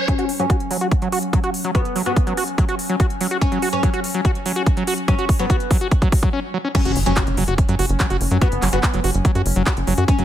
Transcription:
0.08 F#3 C#4, kick, closed hi-hat
0.19 F#4, closed hi-hat
0.29 open hi-hat
0.39 F#3 C#4, closed hi-hat
0.50 F#4, kick, closed hi-hat
0.60 closed hi-hat
0.71 F#3, open hi-hat
0.81 F#4, closed hi-hat
0.92 kick, closed hi-hat
1.02 F#3, closed hi-hat
1.12 F#4, open hi-hat
1.23 closed hi-hat
1.33 F#3, kick, closed hi-hat
1.44 F#4, closed hi-hat
1.54 open hi-hat
1.64 F#3, closed hi-hat
1.75 B3 F#4, kick, closed hi-hat
1.85 closed hi-hat
1.96 F#3, open hi-hat
2.06 B3 F#4, closed hi-hat
2.17 kick, closed hi-hat
2.27 F#3, closed hi-hat
2.37 F#4, open hi-hat
2.48 closed hi-hat
2.58 F#3, kick, closed hi-hat
2.69 F#4, closed hi-hat
2.79 open hi-hat
2.89 F#3, closed hi-hat
3.00 F#4, kick, closed hi-hat
3.10 closed hi-hat
3.21 F#3, open hi-hat
3.31 F#4, closed hi-hat
3.41 C#4, kick, closed hi-hat
3.52 F#3, closed hi-hat
3.62 F#4, open hi-hat
3.73 C#4, closed hi-hat
3.83 F#3, kick, closed hi-hat
3.94 F#4, closed hi-hat
4.04 open hi-hat
4.14 F#3, closed hi-hat
4.25 F#4, kick, closed hi-hat
4.35 closed hi-hat
4.46 F#3, open hi-hat
4.56 F#4, closed hi-hat
4.66 kick, closed hi-hat
4.77 F#3, closed hi-hat
4.87 F#4, open hi-hat
4.98 closed hi-hat
5.08 F#3 C#4, kick, closed hi-hat
5.19 F#4, closed hi-hat
5.29 kick, open hi-hat
5.39 F#3 B3, closed hi-hat
5.50 F#4, kick, closed hi-hat
5.60 closed hi-hat
5.71 F#3, kick, open hi-hat
5.81 F#4, closed hi-hat
5.91 kick, closed hi-hat
6.02 F#3, kick, closed hi-hat
6.12 kick, open hi-hat
6.23 F#3, kick, closed hi-hat
6.33 C#4
6.54 F#3
6.64 C#4
6.75 F#3 C#4, kick, closed hi-hat, crash, impact
6.85 F#1 F#4, closed hi-hat
6.96 F#1, open hi-hat
7.06 F#1 F#3 C#4, closed hi-hat
7.17 F#4, kick, clap, closed hi-hat
7.27 F#1, closed hi-hat
7.37 F#1 F#3, open hi-hat
7.48 F#1 F#4, closed hi-hat
7.58 kick, closed hi-hat
7.69 F#2 F#3, closed hi-hat
7.79 F#1 F#4, open hi-hat
7.89 F#1, closed hi-hat
8.00 F#3, kick, clap, closed hi-hat
8.10 F#1 F#4, closed hi-hat
8.21 F#1, open hi-hat
8.31 F#2 F#3, closed hi-hat
8.41 B3 F#4, kick, closed hi-hat
8.52 F#1, closed hi-hat
8.62 F#1 F#3, clap, open hi-hat
8.73 F#1 B3 F#4, closed hi-hat
8.83 kick, clap, closed hi-hat
8.94 F#1 F#3, closed hi-hat
9.04 F#1 F#4, open hi-hat
9.14 F#1, closed hi-hat
9.25 F#3, kick, closed hi-hat
9.35 F#2 F#4, closed hi-hat
9.46 F#1, open hi-hat
9.56 F#1 F#3, closed hi-hat
9.66 F#4, kick, clap, closed hi-hat
9.77 F#1, closed hi-hat
9.87 F#1 F#3, open hi-hat
9.98 F#2 F#4, closed hi-hat
10.08 C#4, kick, closed hi-hat
10.19 F#1 F#3, closed hi-hat

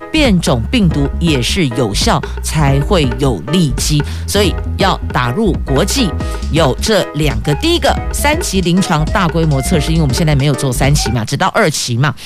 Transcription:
0.17 G#1
0.25 kick, cross-stick
0.47 C#2, cross-stick
0.83 C#2
0.91 E4 G#4 B4 D#5, kick
1.05 cross-stick
1.13 C#2
1.27 E4 G#4 B4 D#5, kick
1.35 cross-stick
1.49 C#2
1.71 E4 G#4 B4 D#5
1.93 G#1
2.01 kick
2.23 B1, cross-stick
2.37 cross-stick
2.60 B1
2.67 D#4 G4 A4 D5, kick
2.81 cross-stick
2.90 B1
3.03 D#4 G4 A4 D5, kick
3.11 cross-stick
3.26 B1
3.48 D#4 G4 A4 D5
3.70 G1
3.78 kick, cross-stick
4.00 E2, cross-stick
4.36 E2
4.44 F#4 G#4 B4 D#5, kick
4.58 cross-stick
4.66 E2
4.80 F#4 G#4 B4 D#5, kick
4.88 cross-stick
5.02 E2
5.10 kick, cross-stick
5.24 F#4 G#4 B4 D#5
5.46 B1
5.54 kick
5.68 F#4 G#4 B4 D#5
5.76 B1, cross-stick
5.90 cross-stick
5.98 F#4 G#4 B4 D#5
6.12 E2
6.20 E4 G#4 B4 D#5, kick, crash
6.34 cross-stick
6.42 C#2, open hi-hat
6.56 E4 G#4 B4 D#5, kick, closed hi-hat
6.64 cross-stick
6.78 C#2, closed hi-hat
6.86 cross-stick, open hi-hat
7.00 E4 G#4 B4 D#5, closed hi-hat
7.23 G#1
7.30 kick, cross-stick, open hi-hat
7.45 G#5, closed hi-hat
7.53 C#2, cross-stick
7.67 closed hi-hat
7.75 open hi-hat
7.89 C#2 F#5, closed hi-hat
7.97 E4 G#4 B4 D#5, kick
8.11 cross-stick
8.19 C#2 E5, open hi-hat
8.33 E4 G#4 B4 D#5, kick, closed hi-hat
8.41 cross-stick
8.55 C#2, open hi-hat
8.63 open hi-hat
8.77 E4 G#4 B4 D#5, closed hi-hat
8.85 F#5
8.99 G#1 F#5
9.07 E5, kick, open hi-hat
9.21 closed hi-hat
9.29 B1, cross-stick
9.43 cross-stick, closed hi-hat
9.51 F5, open hi-hat
9.65 B1, closed hi-hat
9.73 D#4 G4 A4 D5, kick
9.87 cross-stick
9.95 B1, open hi-hat
10.09 D#4 G4 A4 D5, kick, closed hi-hat
10.18 cross-stick
10.32 B1, closed hi-hat
10.40 cross-stick, open hi-hat
10.54 D#4 G4 A4 D5, closed hi-hat
10.76 G1
10.84 kick, cross-stick, open hi-hat
10.98 G5, closed hi-hat
11.06 E2, cross-stick

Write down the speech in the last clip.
变种病毒也是有效，才会有利基，所以要打入国际，有这两个。第一个三期临床大规模测试，因为我们现在没有做三期嘛，只到二期嘛。